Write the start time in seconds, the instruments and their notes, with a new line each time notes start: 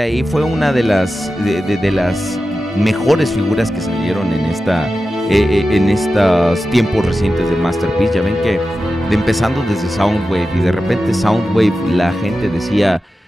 0.08 double bass section D2, cello section D2, french horn section A3
0.29 viola section A3, violin section D5 F#5
0.53 cello section D2, french horn section B3
0.74 viola section A3, violin section D5 F#5
0.96 cello section D2, french horn section A3
1.17 viola section A3, violin section D5 F#5
1.40 cello section D2
1.62 viola section A3, french horn section C4, violin section D5 F#5
1.83 double bass section G1, cello section G2, viola section B3, french horn section D4, violin section D5 E5
2.06 viola section B3, violin section D5 E5
2.26 cello section G2
2.49 viola section B3, violin section D5 E5
2.69 cello section G2, french horn section E4
2.92 viola section B3, violin section D5 E5
3.13 cello section G2
3.35 viola section B3, violin section D5 E5
3.56 double bass section A1, cello section A2, french horn section C4
3.78 viola section A3, violin section A4 E5
4.00 cello section A2, french horn section D4
4.22 viola section A3, violin section A4 E5
4.42 cello section A2, french horn section C4
4.65 viola section A3, violin section A4 E5
4.87 cello section A2
5.07 viola section A3, french horn section E4, violin section A4 E5
5.30 cello section D2, double bass section D2, viola section A3, french horn section F#4, violin section A4 D5
5.51 viola section A3, violin section A4 D5
5.73 cello section D2
5.95 viola section A3, violin section A4 D5
6.17 cello section D2, french horn section A4
6.38 viola section A3, violin section A4 D5
6.61 cello section D2, french horn section F#4
6.81 viola section A3, violin section A4 D5
7.03 double bass section E1, cello section E2, french horn section G#4
7.25 viola section E3, violin section G#4 B4
7.47 cello section E2
7.68 viola section E3, violin section G#4 B4
7.91 cello section E2, french horn section B4
8.12 viola section E3, violin section G#4 B4
8.35 cello section E2
8.57 viola section E3, violin section G#4 B4
8.78 double bass section E1, cello section E2, viola section E3, french horn section E4, violin section A4 C5
9.00 viola section E3, violin section A4 C5
9.21 cello section E2
9.43 viola section E3, french horn section F#4, violin section A4 C5
9.64 cello section E2, french horn section E4
9.86 viola section E3, violin section A4 C5
10.09 cello section E2
10.30 viola section E3, violin section A4 C5
10.52 double bass section F#1, cello section F#2, french horn section F#4
10.74 viola section E3, violin section A#4 C#5
10.96 cello section F#2, french horn section E4
11.17 viola section E3, violin section A#4 C#5
11.39 cello section F#2, french horn section D#4
11.60 viola section E3, french horn section C#4, violin section A#4 C#5
11.82 cello section F#2
12.05 viola section E3, violin section A#4 C#5
12.28 double bass section B1, cello section B2, viola section F#3, french horn section B3, violin section B4 D5
12.50 viola section F#3, violin section B4 D5
12.73 cello section D3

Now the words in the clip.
ahí fue una de las, de, de- las mejores figuras que salieron en, esta, eh, eh, en estos tiempos recientes de Masterpiece. Ya ven que empezando desde Soundwave y de repente Soundwave la gente decía...